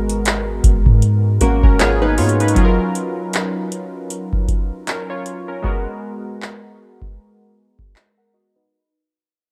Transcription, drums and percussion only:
0.09 closed hi-hat
0.25 clap, closed hi-hat
0.64 kick, closed hi-hat
0.86 kick
1.02 closed hi-hat
1.41 closed hi-hat
1.63 kick
1.79 clap, closed hi-hat
2.18 closed hi-hat, open hi-hat
2.29 closed hi-hat
2.40 closed hi-hat
2.48 closed hi-hat
2.56 kick, closed hi-hat
2.95 closed hi-hat
3.33 clap, closed hi-hat
3.72 closed hi-hat
4.10 closed hi-hat
4.33 kick
4.48 kick, closed hi-hat
4.87 clap, closed hi-hat
5.26 closed hi-hat
5.64 kick
6.42 clap
7.02 kick
7.79 kick
7.96 clap

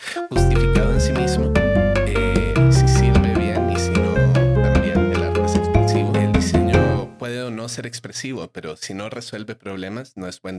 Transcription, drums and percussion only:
0.36 high bongo, high conga
0.55 high bongo, high conga, high timbale
0.75 high bongo, high conga, high timbale, low timbale, claves
0.96 high conga
1.16 high bongo, high conga, high timbale
1.36 high bongo, high conga
1.55 high bongo, low bongo, high conga, high timbale, low timbale, claves
1.75 high bongo, high conga
1.95 high bongo, high conga, high timbale, claves
2.15 high bongo, high conga, high timbale
2.35 high bongo, high conga, low timbale
2.56 high conga, high timbale, claves
2.75 high bongo, high conga
2.95 high bongo, high conga, high timbale
3.15 high bongo, low bongo, high conga, high timbale, low timbale, claves
3.35 high bongo, high conga, high timbale
3.55 high bongo, high conga
3.75 high bongo, high conga, high timbale
3.95 high bongo, high conga, high timbale, low timbale, claves
4.15 high conga
4.35 high bongo, high conga, high timbale
4.55 high bongo, high conga
4.75 high bongo, low bongo, high conga, high timbale, low timbale, claves
4.95 high bongo, high conga
5.15 high bongo, high conga, high timbale, claves
5.35 high bongo, high conga, high timbale
5.55 high bongo, high conga, low timbale
5.74 high bongo, high conga, high timbale, claves
5.95 high bongo, high conga
6.14 low bongo, high conga, low timbale
6.34 low bongo, high conga, low timbale, claves
6.54 low bongo, high conga, low timbale
6.73 low bongo, low conga, low timbale, claves

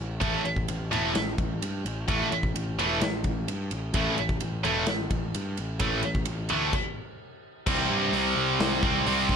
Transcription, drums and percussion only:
0.21 kick, ride
0.45 ride
0.56 kick
0.68 ride
0.93 ride
1.15 snare, ride
1.38 kick, ride
1.62 ride
1.86 ride
2.08 kick, ride
2.32 ride
2.43 kick
2.56 ride
2.79 ride
3.01 snare, ride
3.24 kick, ride
3.48 ride
3.71 ride
3.94 kick, ride
4.18 ride
4.29 kick
4.40 ride
4.65 ride
4.86 snare, ride
5.10 kick, ride
5.34 ride
5.57 ride
5.80 kick, ride
6.03 ride
6.15 kick
6.25 ride
6.49 ride
6.73 kick, crash
7.67 kick, crash
8.13 open hi-hat
8.60 snare, open hi-hat
8.83 kick
9.06 open hi-hat
9.29 kick, snare

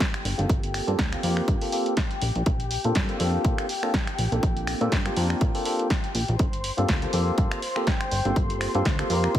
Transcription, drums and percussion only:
0.00 kick, snare, closed hi-hat
0.14 finger snap, closed hi-hat
0.25 open hi-hat
0.39 closed hi-hat
0.50 kick, closed hi-hat
0.63 closed hi-hat
0.74 finger snap, open hi-hat
0.88 closed hi-hat
0.99 kick, snare, closed hi-hat
1.13 finger snap, closed hi-hat
1.23 open hi-hat
1.37 finger snap
1.48 kick, closed hi-hat
1.61 open hi-hat
1.72 open hi-hat
1.86 closed hi-hat
1.97 kick, snare, closed hi-hat
2.11 closed hi-hat
2.22 open hi-hat
2.35 closed hi-hat
2.46 kick, closed hi-hat
2.60 closed hi-hat
2.71 open hi-hat, tambourine
2.84 closed hi-hat, tambourine
2.95 kick, snare, closed hi-hat
3.09 closed hi-hat
3.20 open hi-hat
3.45 kick, closed hi-hat
3.58 finger snap, closed hi-hat
3.69 open hi-hat
3.83 finger snap
3.94 kick, snare, closed hi-hat
4.07 finger snap, closed hi-hat
4.18 open hi-hat
4.31 closed hi-hat, tambourine
4.43 kick, closed hi-hat
4.56 closed hi-hat, tambourine
4.67 finger snap, open hi-hat, tambourine
4.81 closed hi-hat
4.92 kick, snare, closed hi-hat
5.06 finger snap, closed hi-hat
5.16 open hi-hat, tambourine
5.30 finger snap
5.41 kick, closed hi-hat
5.55 open hi-hat
5.65 open hi-hat, tambourine
5.79 closed hi-hat
5.90 kick, snare, closed hi-hat
6.04 closed hi-hat
6.15 open hi-hat, tambourine
6.28 closed hi-hat, tambourine
6.39 kick, closed hi-hat
6.53 closed hi-hat
6.64 open hi-hat, tambourine
6.78 closed hi-hat, tambourine
6.89 kick, snare, closed hi-hat
7.02 closed hi-hat
7.13 open hi-hat, tambourine
7.27 tambourine
7.38 kick, closed hi-hat
7.51 finger snap, closed hi-hat
7.62 open hi-hat, tambourine
7.76 finger snap
7.87 kick, snare, closed hi-hat
8.01 finger snap, closed hi-hat
8.11 open hi-hat, tambourine
8.25 closed hi-hat
8.36 kick, closed hi-hat
8.50 closed hi-hat
8.61 finger snap, open hi-hat
8.74 closed hi-hat, tambourine
8.85 kick, snare, closed hi-hat
8.99 finger snap, closed hi-hat
9.09 open hi-hat, tambourine
9.24 finger snap
9.35 kick, closed hi-hat

